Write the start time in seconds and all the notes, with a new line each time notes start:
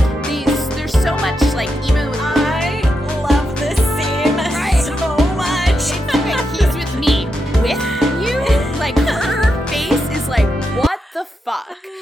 Already playing: G#3 C4 D#4 G4 A#4
0.00 D#2 G#3 A#3 C4 D#4 G4 C5
0.24 clap, closed hi-hat
0.45 F1 G#3 C4 D#4 G4 C5, snare, closed hi-hat
0.72 clap, closed hi-hat
0.93 F#1 A3 C4 D4 F4 F#4 A4 C5, kick, closed hi-hat
0.99 F#4
1.19 clap, closed hi-hat
1.41 A1 A3 C4 D4 F#4 C5, kick, snare, closed hi-hat
1.67 G1 A4 C5, snare, clap, closed hi-hat
1.88 A1 A3 C4 D4 F#4 D5, kick, closed hi-hat
2.14 A4, clap, closed hi-hat
2.36 F#1 A3 C4 D4 F#4 A4 C5, snare, closed hi-hat
2.61 clap, closed hi-hat
2.82 G1 G2 G3 C4 D4 F4 G4 B4 C5, kick, closed hi-hat
2.89 C5
3.09 clap, closed hi-hat
3.30 F1 G3 C4 D4 F4 G4, kick, snare, closed hi-hat
3.57 A1 G4, snare, clap, closed hi-hat
3.76 G1 G2 G3 B3 D4 F4 A4, kick, closed hi-hat
4.04 clap, closed hi-hat
4.24 D2 G3 B3 D4 F4 A4, snare, closed hi-hat
4.51 clap, closed hi-hat
4.72 C2 C3 G3 B3 D4 E4 G4 A4 B4, kick, closed hi-hat
4.79 B4
4.98 clap, closed hi-hat
5.18 A1 C3 G3 D4 E4 G4, kick, snare, closed hi-hat
5.45 B1 D4 E4 B4, snare, clap, closed hi-hat
5.66 G1 G3 C4 D4 E4 B4, kick, closed hi-hat
5.93 A4, clap, closed hi-hat
6.13 B1 G3 C4 D4 E4 G4 A4, snare, closed hi-hat
6.39 clap, closed hi-hat
6.60 C2 C3 G3 A3 B3 E4 G4 A4 B4, kick, closed hi-hat
6.86 clap, closed hi-hat
7.07 A1 C3 G3 B3 E4 A4, kick, snare, closed hi-hat
7.33 G1 B4, snare, clap, closed hi-hat
7.45 snare
7.54 D2 G3 B3 C4 E4 G4 A4 B4, kick, closed hi-hat
7.80 clap, closed hi-hat
8.01 C2 G3 B3 C4 E4 A4, snare, closed hi-hat
8.27 B3 E4 G4, clap, closed hi-hat
8.48 F1 F3 G3 A3 B3 E4 G4 A4 E5, kick, closed hi-hat
8.74 A4, clap, closed hi-hat
8.95 A1 G3 B3 E4 F4 A4 B4, kick, snare, closed hi-hat
9.22 B1 A4, snare, clap, closed hi-hat
9.43 E1 F3 G3 B3 E4 G4 B4, kick, closed hi-hat
9.68 clap, closed hi-hat
9.89 F#1 F3 G3 A3 B3 F4 B4 E5, snare, closed hi-hat
10.15 clap, closed hi-hat
10.37 G1 G2 F3 G3 C4 D4 F4 G4 C5, kick, closed hi-hat
10.62 clap, closed hi-hat
10.83 G3, snare, closed hi-hat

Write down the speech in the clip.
these there's so much like even with the, like, I love this scene right? so much. It's okay. He's with me, with you. Like her face is like what the fuck.